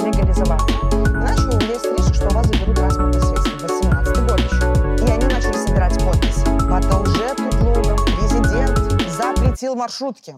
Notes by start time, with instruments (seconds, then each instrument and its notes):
Already playing: analog synth pad E4 G#4 A4 C#5
0.00 synth stab A3 C#4 E4 G#4
0.13 fm bass F#1, closed hi-hat
0.22 kick
0.36 synth stab A3 C#4 E4 G#4, closed hi-hat
0.45 fm bass F#1, open hi-hat
0.59 synth bell C#6, cross-stick, closed hi-hat
0.68 snare
0.82 fm bass F#1
0.91 synth stab A3 C#4 E4 G#4, open hi-hat
1.05 synth bell F#6, kick, closed hi-hat
1.14 fm bass F#1, synth stab A3 C#4 E4 G#4, synth bell F#6
1.28 closed hi-hat
1.37 synth stab A3 C#4 E4 G#4, synth bell E6, kick, open hi-hat
1.51 fm bass F#2, closed hi-hat
1.60 snare
1.74 closed hi-hat
1.84 synth stab D4 F#4 A4 C#5, analog synth pad D4 F#4 C#5, open hi-hat
1.98 fm bass B1, closed hi-hat
2.07 kick
2.21 synth stab D4 F#4 A4 C#5, closed hi-hat
2.30 fm bass B1, open hi-hat
2.44 kick, cross-stick, closed hi-hat
2.53 snare
2.67 fm bass B1
2.76 synth stab D4 F#4 A4 C#5, cross-stick, open hi-hat
2.90 synth bell E6, kick, closed hi-hat
2.99 fm bass B1, synth stab D4 F#4 A4 C#5, synth bell E6
3.13 closed hi-hat
3.22 synth stab D4 F#4 A4 C#5, synth bell C#6, kick, open hi-hat
3.36 fm bass F#1, synth bell E6, cross-stick, closed hi-hat
3.45 synth bell E6, snare
3.59 closed hi-hat
3.68 synth stab D4 F#4 A4 C#5, analog synth pad B4, open hi-hat
3.82 fm bass B1, closed hi-hat
3.92 synth bell F#6, kick
4.06 synth stab D4 F#4 A4 C#5, closed hi-hat
4.15 fm bass B1, synth bell E6, open hi-hat
4.29 synth bell E6, cross-stick, closed hi-hat
4.38 snare
4.52 fm bass B1, synth bell F#6
4.61 synth stab D4 F#4 A4 C#5, synth bell F#6, open hi-hat
4.75 kick, closed hi-hat
4.84 fm bass F#1, synth stab D4 F#4 A4 C#5
4.98 closed hi-hat
5.07 synth stab D4 F#4 A4 D5, kick, open hi-hat
5.21 fm bass F#1, synth stab D4 F#4 A4 C#5, closed hi-hat
5.30 synth bell A6, snare
5.44 synth stab D4 F#4 A4 C#5, synth bell A6, closed hi-hat
5.53 synth stab A3 C#4 E4 G#4, open hi-hat
5.67 fm bass F#1, closed hi-hat
5.76 analog synth pad E4 G#4 A4 C#5, kick
5.90 synth stab A3 C#4 E4 G#4, closed hi-hat
5.99 fm bass F#1, open hi-hat
6.13 kick, cross-stick, closed hi-hat
6.22 snare
6.36 fm bass F#1
6.46 synth stab A3 C#4 E4 G#4, cross-stick, open hi-hat
6.59 synth bell E6, kick, closed hi-hat
6.68 fm bass F#1, synth stab A3 C#4 E4 G#4, synth bell E6
6.82 closed hi-hat
6.91 synth stab A3 C#4 E4 G#4, synth bell C#6, kick, open hi-hat
7.05 fm bass F#2, synth bell E6, cross-stick, closed hi-hat
7.15 synth bell E6, snare
7.28 closed hi-hat
7.38 synth stab A3 C#4 E4 G#4, open hi-hat
7.51 fm bass F#1, closed hi-hat
7.61 kick
7.75 synth stab A3 C#4 E4 G#4, closed hi-hat
7.84 fm bass F#1, open hi-hat
7.98 synth bell C#6, cross-stick, closed hi-hat
8.07 snare
8.21 fm bass F#1
8.30 synth stab A3 C#4 E4 G#4, open hi-hat
8.44 synth bell F#6, kick, closed hi-hat
8.53 fm bass F#1, synth stab A3 C#4 E4 G#4, synth bell F#6
8.67 closed hi-hat
8.76 synth stab A3 C#4 E4 G#4, synth bell E6, kick, open hi-hat
8.90 fm bass F#2, closed hi-hat
8.99 snare
9.13 closed hi-hat
9.22 analog synth pad D4 F#4, synth stab D4 F#4 A4 C#5, open hi-hat
9.36 fm bass B1, closed hi-hat
9.45 kick